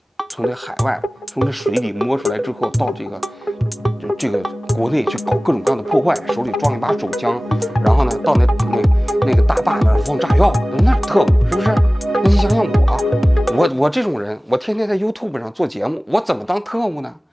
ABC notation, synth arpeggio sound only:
X:1
M:4/4
L:1/16
Q:"Swing 16ths" 1/4=123
K:G#m
V:1 name="Synth arpeggio sound"
z G z G z2 G z G z2 G z G z2 | G z G z2 G z G z2 G z G z2 G | z G z2 G z G z2 G z G z2 G z | G z2 G z G z2 G z B G z D A g |
G z G z2 G z G z2 G z G z2 G | z G z2 G z G z2 G z G z2 G z | G z2 G z G z2 G z G z2 G z G |]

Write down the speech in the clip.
从这海外从这水里摸出来之后，到这个这这个国内去搞各种各样的破坏，手里装一把手枪，然后呢，到那那那个大坝那儿放炸药，那是特务，是不是？那你想想我。我我这种人，我天天在 YouTube 上做节目，我怎么当特务呢？